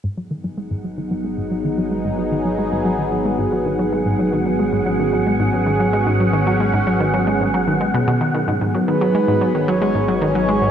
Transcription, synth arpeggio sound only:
X:1
M:4/4
L:1/16
Q:1/4=112
K:G#m
V:1 name="Synth arpeggio sound" clef=bass
G,, F, D, F, G, G,, F, D, F, G, G,, F, D, F, G, G,, | F, D, F, G, G,, F, D, F, G, G,, F, D, F, G, G,, F, | D, F, G, G,, F, D, F, G, G,, F, D, F, G, G,, F, D, | F, G, G,, F, D, F, G, G,, F, D, G, B,, B,, D, D, G,, |
G,, F, D, F, G, G,, F, D, F, G, G,, F, D, F, G, G,, |]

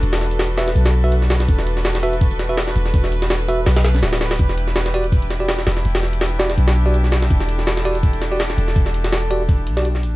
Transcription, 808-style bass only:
X:1
M:4/4
L:1/8
Q:"Swing 16ths" 1/4=165
K:Em
V:1 name="808-style bass" clef=bass
E,,,4 B,,,4 | E,,,6- E,,, E,,, | E,,,4 B,,,2 D,,,2 | E,,,6- E,,, E,,, |
E,,,4 B,,,4 | E,,,6- E,,, E,,, | E,,,4- E,,, B,,,2 A,,, |]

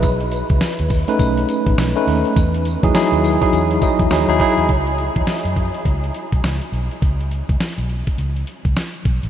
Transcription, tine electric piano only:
X:1
M:4/4
L:1/16
Q:"Swing 16ths" 1/4=103
K:C#m
V:1 name="Tine electric piano"
[GB] z6 [A,CDB]6 [A,CDB]3 | z3 [F,DEG] [F,DEG]3 [F,DEG]3 [F,DEG]2 [F,DEG] [F,DEG] [F,DEG]2 | z16 | z16 |]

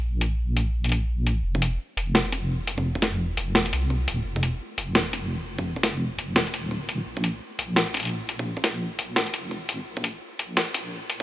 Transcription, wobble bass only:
X:1
M:4/4
L:1/8
Q:"Swing 16ths" 1/4=171
K:Bbdor
V:1 name="Wobble bass" clef=bass
B,,,8 | F,,,2 z F,,,4- F,,,- | F,,,3 F,,,2 C,,2 E,,, | F,,,2 z F,,,4- F,,,- |
F,,,3 F,,,2 E,,,2 E,,, | B,,,2 z B,,,4- B,,,- | B,,,3 B,,,2 F,,,2 A,,, | B,,,2 z B,,,4- B,,, |]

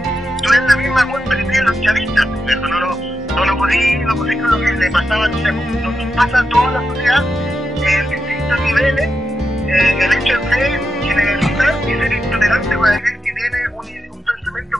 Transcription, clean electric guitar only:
X:1
M:4/4
L:1/16
Q:"Swing 16ths" 1/4=74
K:Gm
V:1 name="Clean electric guitar"
A2 c3 z d z3 d2 z4 | B2 c3 z d z3 d2 z4 | A2 c3 z d z3 c2 z4 | B2 c3 z d z3 d2 z4 |]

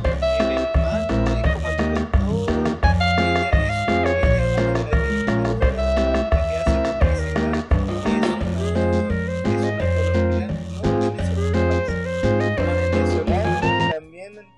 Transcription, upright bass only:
X:1
M:4/4
L:1/8
Q:1/4=172
K:Fm
V:1 name="Upright bass" clef=bass
C,,4 =E,,2 B,,,2 | E,,4 G,,2 E,,2 | F,,4 A,,2 F,,2 | B,,,4 D,,2 B,,,2 |
C,,4 =E,,2 C,,2 | E,,4 G,,2 E,,2 | F,,4 F,,2 A,,2 | F,,4 F,,2 A,,2 |
F,,4 F,,2 A,,2 | F,,4 F,,2 A,,2 |]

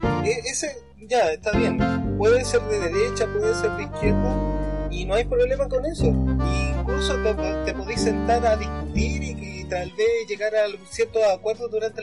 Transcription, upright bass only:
X:1
M:4/4
L:1/8
Q:1/4=121
K:Fmix
V:1 name="Upright bass" clef=bass
F,, z4 z F,, F,, | [K:Gm] G,,,8 | G,,,8 | C,,8 |
D,,4 D,,4 |]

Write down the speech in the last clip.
Ese, ya, está bien, puede ser de derecha, puede ser de izquierda, y no hay problema con eso. E incluso te, podéis sentar a discutir y, tal vez llegar a ciertos acuerdos durante